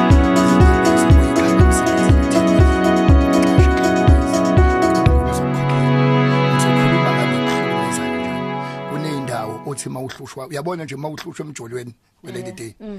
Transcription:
0.00 5.07 F#3 medium
0.00 5.07 B3 medium
0.00 0.11 C#4 medium
0.00 0.36 E4 medium
0.00 1.63 E4 medium
0.00 0.60 F#4 loud
0.00 5.07 G#4 medium
0.10 0.34 C#4 medium
0.10 kick medium
0.10 closed hi-hat medium
0.23 closed hi-hat soft
0.36 0.50 E4 medium
0.36 closed hi-hat medium
0.48 closed hi-hat soft
0.60 0.74 F#4 medium
0.60 kick medium
0.60 closed hi-hat soft
0.73 closed hi-hat soft
0.84 1.09 E4 medium
0.84 closed hi-hat medium
0.97 closed hi-hat soft
1.10 1.34 C#4 medium
1.10 kick medium
1.10 closed hi-hat soft
1.23 closed hi-hat soft
1.35 1.59 E4 medium
1.35 closed hi-hat medium
1.48 5.07 D#5 medium
1.48 closed hi-hat soft
1.60 1.74 F#4 medium
1.60 kick medium
1.60 closed hi-hat soft
1.72 closed hi-hat soft
1.85 2.08 E4 medium
1.85 closed hi-hat medium
1.97 closed hi-hat soft
2.09 2.33 C#4 medium
2.09 kick medium
2.09 closed hi-hat soft
2.22 closed hi-hat soft
2.34 2.58 E4 medium
2.34 closed hi-hat medium
2.47 closed hi-hat soft
2.59 2.73 F#4 medium
2.59 kick medium
2.59 closed hi-hat soft
2.71 closed hi-hat soft
2.84 3.07 E4 medium
2.84 closed hi-hat medium
2.96 closed hi-hat soft
3.08 3.32 C#4 medium
3.08 kick medium
3.08 closed hi-hat soft
3.20 closed hi-hat soft
3.33 3.48 E4 medium
3.33 closed hi-hat medium
3.46 closed hi-hat soft
3.58 3.72 F#4 medium
3.58 kick medium
3.58 closed hi-hat soft
3.70 closed hi-hat soft
3.83 4.07 E4 medium
3.83 closed hi-hat medium
3.96 closed hi-hat soft
4.08 4.31 C#4 medium
4.08 kick medium
4.08 closed hi-hat soft
4.21 closed hi-hat soft
4.33 4.56 E4 medium
4.33 closed hi-hat medium
4.44 closed hi-hat soft
4.57 4.71 F#4 medium
4.57 kick medium
4.57 closed hi-hat soft
4.70 closed hi-hat soft
4.82 5.05 E4 medium
4.82 closed hi-hat medium
4.94 closed hi-hat soft
5.06 9.15 C#3 medium
5.06 5.29 B3 medium
5.06 kick medium
5.06 floor tom medium
5.14 9.22 F#3 medium
5.22 9.30 B3 medium
5.29 9.38 E4 medium
5.36 9.45 G#4 medium

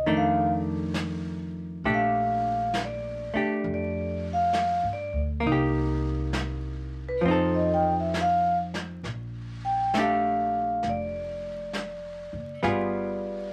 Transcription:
0.06 1.81 F2 medium
0.06 1.85 D#3 soft
0.06 1.84 A3 soft
0.06 1.85 D4 soft
0.06 brush sweep soft
0.17 0.49 F5 medium
0.94 snare soft
0.94 hi-hat pedal soft
1.84 3.30 A#1 medium
1.84 3.32 A3 soft
1.84 3.34 D4 soft
1.84 3.36 G4 soft
1.84 brush sweep soft
1.94 2.75 F5 medium
2.74 snare soft
2.74 hi-hat pedal soft
2.85 3.65 D5 medium
3.34 5.40 A3 soft
3.34 5.44 D4 soft
3.34 5.45 G4 soft
3.34 muted upright bass stroke soft
3.64 4.80 F2 medium
3.64 brush sweep soft
3.74 4.25 D5 medium
4.33 4.84 F5 medium
4.53 snare soft
4.53 hi-hat pedal soft
4.83 5.11 G2 soft
4.93 5.20 D5 medium
5.13 5.41 D2 medium
5.40 7.19 C2 medium
5.40 7.22 A#3 soft
5.40 brush sweep soft
5.47 7.25 D#4 soft
5.52 7.28 G4 soft
6.33 snare soft
6.33 hi-hat pedal soft
7.09 7.23 B4 medium
7.21 9.00 F2 medium
7.21 9.03 F3 soft
7.21 brush sweep soft
7.26 9.05 C4 soft
7.26 9.07 D#4 soft
7.31 9.08 A4 soft
7.31 7.56 C5 medium
7.54 7.83 D#5 soft
7.74 7.93 G5 medium
8.00 8.14 E5 medium
8.14 snare soft
8.14 hi-hat pedal soft
8.21 8.55 F5 medium
8.74 snare soft
9.03 10.80 A#1 medium
9.03 brush sweep soft
9.03 snare soft
9.65 9.96 G5 medium
9.94 12.62 A3 soft
9.94 12.63 D4 soft
9.94 snare soft
9.94 hi-hat pedal soft
9.99 12.64 G4 soft
9.99 10.90 F5 medium
10.83 12.30 F1 medium
10.83 brush sweep soft
10.83 snare soft
10.89 12.67 D5 medium
11.73 snare soft
11.73 hi-hat pedal soft
12.33 12.62 F#1 soft
12.63 13.53 G1 medium
12.63 13.53 G3 soft
12.63 13.53 B3 soft
12.63 13.53 F4 soft
12.63 13.53 G#4 soft
12.63 brush sweep soft
12.63 snare soft
12.68 13.53 D5 medium

